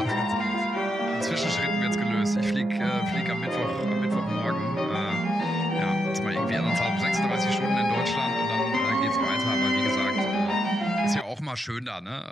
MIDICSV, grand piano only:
0, 0, Header, 1, 2, 480
1, 0, Start_track
1, 0, Key_signature, -4, "minor"
1, 0, Tempo, 678733
1, 57, Time_signature, 2, 2, 24, 8
1, 1979, Tempo, 656455
1, 2939, Tempo, 636943
1, 7259, Tempo, 655022
1, 8262, End_track
2, 0, Start_track
2, 0, Title_t, "Grand piano"
2, 0, Program_c, 0, 0
2, 0, Control_c, 0, 64, 127
2, 0, Note_on_c, 0, 36, 52
2, 0, Note_on_c, 0, 55, 45
2, 0, Note_on_c, 0, 64, 40
2, 0, Note_on_c, 0, 72, 41
2, 62, Note_on_c, 0, 37, 54
2, 71, Control_c, 0, 64, 0
2, 74, Note_off_c, 0, 64, 0
2, 76, Note_off_c, 0, 36, 0
2, 76, Note_off_c, 0, 72, 0
2, 78, Note_off_c, 0, 55, 0
2, 180, Control_c, 0, 64, 127
2, 217, Note_on_c, 0, 58, 36
2, 379, Note_on_c, 0, 65, 35
2, 384, Note_on_c, 0, 77, 39
2, 465, Note_off_c, 0, 58, 0
2, 514, Note_off_c, 0, 37, 0
2, 516, Note_off_c, 0, 65, 0
2, 518, Note_off_c, 0, 77, 0
2, 538, Control_c, 0, 64, 0
2, 538, Note_on_c, 0, 36, 54
2, 666, Control_c, 0, 64, 127
2, 700, Note_on_c, 0, 58, 36
2, 854, Note_on_c, 0, 64, 32
2, 855, Note_on_c, 0, 72, 35
2, 950, Note_off_c, 0, 58, 0
2, 997, Note_off_c, 0, 64, 0
2, 997, Note_off_c, 0, 72, 0
2, 1000, Note_off_c, 0, 36, 0
2, 1020, Note_on_c, 0, 41, 47
2, 1023, Control_c, 0, 64, 0
2, 1131, Control_c, 0, 64, 127
2, 1185, Note_on_c, 0, 56, 34
2, 1350, Note_on_c, 0, 65, 36
2, 1439, Note_off_c, 0, 56, 0
2, 1509, Note_on_c, 0, 56, 34
2, 1602, Note_off_c, 0, 65, 0
2, 1672, Note_on_c, 0, 72, 36
2, 1763, Note_off_c, 0, 56, 0
2, 1835, Note_on_c, 0, 65, 33
2, 1923, Note_off_c, 0, 72, 0
2, 1957, Note_off_c, 0, 41, 0
2, 1986, Note_off_c, 0, 65, 0
2, 1986, Note_on_c, 0, 41, 44
2, 1993, Control_c, 0, 64, 0
2, 2102, Control_c, 0, 64, 127
2, 2221, Note_on_c, 0, 48, 32
2, 2467, Note_on_c, 0, 72, 36
2, 2468, Note_on_c, 0, 65, 34
2, 2605, Note_off_c, 0, 48, 0
2, 2680, Note_off_c, 0, 72, 0
2, 2681, Note_off_c, 0, 65, 0
2, 2708, Note_on_c, 0, 56, 33
2, 2914, Note_off_c, 0, 41, 0
2, 2941, Note_on_c, 0, 41, 47
2, 2943, Note_off_c, 0, 56, 0
2, 2953, Control_c, 0, 64, 0
2, 3082, Control_c, 0, 64, 127
2, 3182, Note_on_c, 0, 53, 38
2, 3430, Note_on_c, 0, 67, 38
2, 3434, Note_on_c, 0, 73, 41
2, 3573, Note_off_c, 0, 53, 0
2, 3648, Note_off_c, 0, 67, 0
2, 3650, Note_off_c, 0, 73, 0
2, 3671, Note_on_c, 0, 58, 34
2, 3883, Note_off_c, 0, 41, 0
2, 3912, Note_off_c, 0, 58, 0
2, 3913, Note_on_c, 0, 40, 54
2, 3924, Control_c, 0, 64, 0
2, 4043, Control_c, 0, 64, 127
2, 4155, Note_on_c, 0, 52, 41
2, 4394, Note_on_c, 0, 67, 41
2, 4396, Note_on_c, 0, 73, 47
2, 4539, Note_off_c, 0, 52, 0
2, 4611, Note_off_c, 0, 67, 0
2, 4612, Note_off_c, 0, 73, 0
2, 4633, Note_on_c, 0, 58, 43
2, 4846, Note_off_c, 0, 40, 0
2, 4874, Note_off_c, 0, 58, 0
2, 4877, Note_on_c, 0, 41, 55
2, 4889, Control_c, 0, 64, 0
2, 4993, Control_c, 0, 64, 127
2, 5115, Note_on_c, 0, 48, 45
2, 5345, Note_on_c, 0, 68, 50
2, 5350, Note_on_c, 0, 72, 56
2, 5496, Note_off_c, 0, 48, 0
2, 5562, Note_off_c, 0, 68, 0
2, 5565, Note_off_c, 0, 72, 0
2, 5587, Note_on_c, 0, 60, 45
2, 5800, Note_off_c, 0, 41, 0
2, 5826, Note_off_c, 0, 60, 0
2, 5833, Note_on_c, 0, 34, 65
2, 5843, Control_c, 0, 64, 0
2, 5966, Control_c, 0, 64, 127
2, 6063, Note_on_c, 0, 46, 52
2, 6301, Note_on_c, 0, 67, 54
2, 6304, Note_on_c, 0, 73, 60
2, 6444, Note_off_c, 0, 46, 0
2, 6516, Note_off_c, 0, 67, 0
2, 6517, Note_off_c, 0, 73, 0
2, 6529, Note_on_c, 0, 58, 50
2, 6754, Note_off_c, 0, 34, 0
2, 6774, Note_off_c, 0, 58, 0
2, 6777, Note_on_c, 0, 36, 67
2, 6793, Control_c, 0, 64, 0
2, 6894, Control_c, 0, 64, 127
2, 7016, Note_on_c, 0, 43, 50
2, 7263, Note_on_c, 0, 64, 54
2, 7266, Note_on_c, 0, 72, 53
2, 7400, Note_off_c, 0, 43, 0
2, 7474, Note_off_c, 0, 64, 0
2, 7475, Note_off_c, 0, 72, 0
2, 7494, Note_on_c, 0, 55, 48
2, 7703, Note_off_c, 0, 36, 0
2, 7724, Note_on_c, 0, 37, 65
2, 7733, Note_off_c, 0, 55, 0
2, 7748, Control_c, 0, 64, 0
2, 7860, Control_c, 0, 64, 127
2, 7967, Note_on_c, 0, 65, 45
2, 7970, Note_on_c, 0, 77, 49
2, 8190, Note_off_c, 0, 65, 0
2, 8192, Note_off_c, 0, 77, 0
2, 8199, Note_off_c, 0, 37, 0
2, 8220, Note_on_c, 0, 36, 59
2, 8232, Control_c, 0, 64, 0
2, 8262, Note_off_c, 0, 36, 0
2, 8262, End_track
0, 0, End_of_file